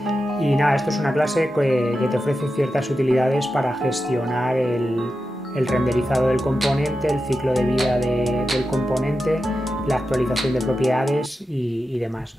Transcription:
<<
  \new Staff \with { instrumentName = "Synth bell" } { \time 4/4 \key gis \phrygian \tempo 4 = 128 gis''8 fis''8 gis''8 gis''8 r8 bis''4 dis'''8 | a''8 bis''8 cis'''8 cis'''8 r8 a''8 gis''8 a''8 | fis''8 fis''8 a''8 a''8 r8 cis'''4 e'''8 | cis'''8 bis''8 cis'''8 cis'''8 r8 a''8 gis''8 a''8 |
gis''8 fis''8 gis''8 gis''8 r8 bis''4 dis'''8 | a''8 bis''8 cis'''8 cis'''8 r8 a''8 gis''8 a''8 | }
  \new Staff \with { instrumentName = "Harp" } { \time 4/4 \key gis \phrygian <gis gis' bis' dis''>4 r8. <gis gis' bis' dis''>8 r16 <gis gis' bis' dis''>4 r8 | <a a' cis'' e''>4 r8. <a a' cis'' e''>8 r16 <a a' cis'' fis''>4 r8 | <fis cis' e' a'>4 r8. <fis cis' e' a'>8 r16 <fis cis' e' gis'>4 r8 | <cis gis e' cis''>4 r8. <cis gis e' cis''>8 r16 <cis gis e' cis''>4 r8 |
<gis gis' bis' dis''>4 r8. <gis gis' bis' dis''>8 r16 <gis gis' bis' dis''>4 r8 | <a a' cis'' e''>4 r8. <a a' cis'' e''>8 r16 <a a' cis'' fis''>4 r8 | }
  \new Staff \with { instrumentName = "Ambient pad" } { \time 4/4 \key gis \phrygian <gis bis dis'>1 | <a cis' e'>1 | <fis a>1 | <cis gis>1 |
<bis dis'>1 | <a cis' e'>1 | }
  \new Staff \with { instrumentName = "808-style bass" } { \clef bass \time 4/4 \key gis \phrygian r1 | r1 | r1 | cis,8. cis,8. cis,2~ cis,8 |
gis,,8 gis,,16 gis,,8. gis,,2~ gis,,8 | a,,8. a,,8. a,,4. r4 | }
  \new DrumStaff \with { instrumentName = "Drums" } \drummode { \time 4/4 r4 r4 r4 r4 | r4 r4 r4 r4 | r4 r4 r4 r4 | hh8 hh8 hh8 hh8 <hc hh>8 hh8 hh8 hh8 |
hh8 <hc hh>8 hh8 hh8 <hc hh>8 hh8 hh8 hh8 | hh8 hh8 hh8 hh8 <hc hh>8 hh8 hh8 hh8 | }
>>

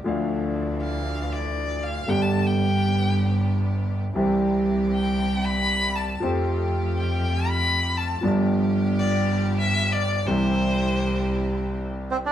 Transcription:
<<
  \new Staff \with { instrumentName = "Violin" } { \time 4/4 \key c \major \tempo 4 = 117 r4. f''4 d''4 f''8 | g''16 a''8 g''2 r4 r16 | r4. g''4 b''4 a''8 | r4. g''4 b''4 a''8 |
r4. d''8~ \tuplet 3/2 { d''8. r16 e''8~ e''8 d''4 } | c''2. r4 | }
  \new Staff \with { instrumentName = "String section" } { \time 4/4 \key c \major <e d'>1 | <b d' g'>1 | <c' e' g'>1 | <a f' g'>1 |
<b f' g'>1 | <c' e' g'>1 | }
  \new Staff \with { instrumentName = "Bandoneon" } { \time 4/4 \key c \major r1 | r1 | r1 | r1 |
r1 | r2. r8 c'16 d'16 | }
  \new Staff \with { instrumentName = "Grand piano" } { \clef bass \time 4/4 \key c \major <d, d f a d' f''>1 | <g,, g, d g b g'>1 | <c, c e g c' g'>1 | <f, f a c' g'>1 |
<g,, g, f b d' g'>1 | <c, c e g c' g'>1 | }
  \new Staff \with { instrumentName = "Double bass" } { \clef bass \time 4/4 \key c \major d,1 | g,,1 | c,1 | f,1 |
g,,1 | c,1 | }
>>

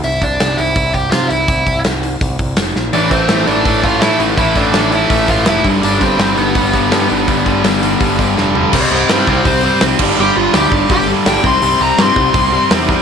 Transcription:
<<
  \new Staff \with { instrumentName = "Lead electric guitar" } { \time 4/4 \key c \major \tempo 4 = 166 <e' e''>8 <d' d''>4 <e' e''>4 <g' g''>8 <f' f''>8 <e' e''>8~ | <e' e''>4 r2. | <d' d''>8 <c' c''>4 <d' d''>4 <f' f''>8 <e' e''>8 r8 | <e' e''>8 <d' d''>4 <e' e''>4 <f' f''>8 <e' e''>8 r8 |
<d' d''>8 <c' c''>4 <b b'>2~ <b b'>8~ | <b b'>2. r4 | <c'' ees''>8 <c'' ees''>8 <e' c''>8 <e' c''>8 c''4 r4 | g'8 f'8 g'4 g'8 r8 g''8 c'''8~ |
c'''8 bes''8 c'''2 r4 | }
  \new Staff \with { instrumentName = "Overdriven electric guitar" } { \clef bass \time 4/4 \key c \major r1 | r1 | <a, e a>8 <a, e a>8 <a, e a>8 <a, e a>8 <a, e a>8 <a, e a>8 <a, e a>8 <a, e a>8 | <a, e a>8 <a, e a>8 <a, e a>8 <a, e a>8 <a, e a>8 <a, e a>8 <a, e a>8 <g, d g>8 |
<g, d g>8 <g, d g>8 <g, d g>8 <g, d g>8 <g, d g>8 <g, d g>8 <g, d g>8 <g, d g>8 | <g, d g>8 <g, d g>8 <g, d g>8 <g, d g>8 <g, d g>8 <g, d g>8 <g, d g>8 <g, d g>8 | <c g c'>8 <c g c'>8 <c g c'>8 <c g c'>8 <c g c'>8 <c g c'>8 <c g c'>8 <g, d g>8 | <g, d g>8 <g, d g>8 <g, d g>8 <g, d g>8 <g, d g>8 <g, d g>8 <g, d g>8 <c g c'>8 |
<c g c'>8 <c g c'>8 <c g c'>8 <c g c'>8 <c g c'>8 <c g c'>8 <c g c'>8 <c g c'>8 | }
  \new Staff \with { instrumentName = "Overdriven electric guitar" } { \clef bass \time 4/4 \key c \major r1 | r1 | <a, e a>8 <a, e a>8 <a, e a>8 <a, e a>8 <a, e a>8 <a, e a>8 <a, e a>8 <a, e a>8 | <a, e a>8 <a, e a>8 <a, e a>8 <a, e a>8 <a, e a>8 <a, e a>8 <a, e a>8 <g, d g>8 |
<g, d g>8 <g, d g>8 <g, d g>8 <g, d g>8 <g, d g>8 <g, d g>8 <g, d g>8 <g, d g>8 | <g, d g>8 <g, d g>8 <g, d g>8 <g, d g>8 <g, d g>8 <g, d g>8 <g, d g>8 <g, d g>8 | <c g c'>8 <c g c'>8 <c g c'>8 <c g c'>8 <c g c'>8 <c g c'>8 <c g c'>8 <g, d g>8 | <g, d g>8 <g, d g>8 <g, d g>8 <g, d g>8 <g, d g>8 <g, d g>8 <g, d g>8 <c g c'>8 |
<c g c'>8 <c g c'>8 <c g c'>8 <c g c'>8 <c g c'>8 <c g c'>8 <c g c'>8 <c g c'>8 | }
  \new Staff \with { instrumentName = "Distorted electric guitar" } { \clef bass \time 4/4 \key c \major r1 | r1 | <a, e a>8 <a, e a>8 <a, e a>8 <a, e a>8 <a, e a>8 <a, e a>8 <a, e a>8 <a, e a>8 | <a, e a>8 <a, e a>8 <a, e a>8 <a, e a>8 <a, e a>8 <a, e a>8 <a, e a>8 <g, d g>8 |
<g, d g>8 <g, d g>8 <g, d g>8 <g, d g>8 <g, d g>8 <g, d g>8 <g, d g>8 <g, d g>8 | <g, d g>8 <g, d g>8 <g, d g>8 <g, d g>8 <g, d g>8 <g, d g>8 <g, d g>8 <g, d g>8 | r1 | r1 |
r1 | }
  \new Staff \with { instrumentName = "Picked electric bass" } { \clef bass \time 4/4 \key c \major c,8 c,8 c,8 c,8 c,8 c,8 c8 c,8 | c,8 c,8 c,4 c,8 c,8 f,,8 bes,,8 | a,,8 a,,8 a,,8 a,,8 a,,8 a,,8 a,8 a,,8 | a,,8 a,,8 a,,4 a,,8 a,,8 f,,8 g,,8 |
g,,8 g,,8 g,,8 g,,8 g,,8 g,,8 g,8 g,,8 | g,,8 g,,8 g,,4 g,,8 g,,8 f,,4 | c,8 c,8 g,8 c,8 c,4 c,8 g,,8 | g,,8 g,,8 d,8 g,,8 g,,4 g,,8 c,8 |
c,8 c,8 g,8 c,8 c,4 e,4 | }
  \new DrumStaff \with { instrumentName = "Drums" } \drummode { \time 4/4 hho8 <hho bd>8 <hho sn>8 hho8 <hho bd>8 <hho bd>8 <hho sn>8 hho8 | <hho bd>8 <hho bd>8 <hho sn>8 hho8 <hho bd>8 <hho bd>8 <hho sn>8 sn8 | hho8 <hho bd>8 <hho sn>8 hho8 <hho bd>8 <hho bd>8 <hho sn>8 hho8 | <hho bd>8 <hho bd>8 <hho sn>8 hho8 <hho bd>8 <hho bd>8 <hho sn>8 <hho bd>8 |
hho8 <hho bd>8 <hho sn>8 hho8 <hho bd>8 <hho bd>8 <hho sn>8 hho8 | <hho bd>8 <hho bd>8 <hho sn>8 hho8 <hho bd>8 <hho bd>8 sn8 tomfh8 | <cymc bd>4 <hho sn>8 bd8 <hho bd>4 <hho sn>8 <cymc bd>8 | r4 <hho sn>8 bd8 <hho bd>4 <hho sn>8 bd8 |
hho4 <hho sn>8 bd8 <hho bd>4 <hho sn>8 bd8 | }
>>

